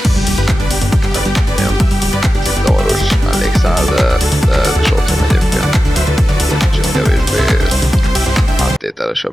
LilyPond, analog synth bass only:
\new Staff \with { instrumentName = "Analog synth bass" } { \clef bass \time 4/4 \key g \major \tempo 4 = 137 r16 g,,16 d,,16 g,,16 r16 g,,16 g,,16 g,,16 r16 g,,16 g,,16 g,,16 r16 g,,16 g,,16 g,,16 | r16 g,,16 d,,16 g,,16 r16 g,,16 g,,16 g,,16 r16 g,,16 g,,16 g,,16 r16 g,,16 g,,16 g,,16 | r16 d,16 c,16 d,16 r16 d,16 d,16 d,16 r16 d,16 d,16 d,16 r16 d,16 d,16 d,16 | r16 d,16 c,16 d,16 r16 d,16 d,16 d,16 r16 d,16 d,16 d,16 r16 d,16 d,16 d,16 |
r16 c,16 g,,16 c,16 r16 c,16 c,16 c,16 r16 c,16 c,16 c,16 r16 c,16 c,16 c,16 | }